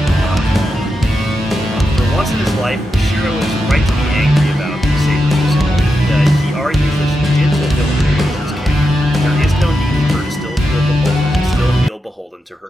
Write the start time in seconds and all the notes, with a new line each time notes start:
0.07 F#1 F#2 D5 F#5, kick, open hi-hat
0.25 D5 F#5
0.37 A1 A2, kick
0.42 F#5 A5
0.55 F#5, snare, open hi-hat
0.59 A5
0.75 A#5 D6
0.90 A#5 D6
1.02 A1 A2, kick, open hi-hat
1.07 C#6
1.50 snare, open hi-hat
1.79 C#2 C#3, kick
1.98 F#1 F#2, kick, open hi-hat
2.28 A1 A2
2.46 snare, open hi-hat
2.94 A1 A2, kick, open hi-hat
3.41 snare, open hi-hat
3.70 C#2 C#3, kick
3.89 B1 B2 D#5 F#5, kick, open hi-hat
4.06 D#5 F#5
4.18 D2 D3
4.23 F#5 A5
4.36 F#5, snare, open hi-hat
4.40 A5
4.55 B5 D6
4.71 B5 D6
4.83 D2 D3 B5, kick, open hi-hat
5.30 B4, snare, open hi-hat
5.52 C#5
5.61 F#2 F#3, kick
5.66 F#5
5.78 B1 B2, kick, open hi-hat
5.82 G#5
5.99 B5
6.08 D2 D3
6.26 snare, open hi-hat
6.74 D2 D3, kick, open hi-hat
7.21 D2 D3, snare
7.52 snare
7.62 snare
7.70 B1 B2, kick, crash
8.00 D2 D3, kick
8.19 D#5 F#5, snare, open hi-hat
8.37 D#5 F#5
8.53 D#5 F#5
8.66 D2 D3 F#5 A5, kick, open hi-hat
8.86 F#5 A5
9.02 F#5 A5
9.14 D#5 B5, snare, open hi-hat
9.33 D#5 B5
9.43 F#2 F#3, kick
9.50 D#5 B5
9.62 B1 B2 B5, kick, open hi-hat
9.92 D2 D3
10.09 snare, open hi-hat
10.57 D2 D3, kick, open hi-hat
11.05 F#5, snare, open hi-hat
11.35 F#2 F#3, kick
11.53 B1 B2, kick, open hi-hat
11.57 D5
11.71 B4
11.83 D2 D3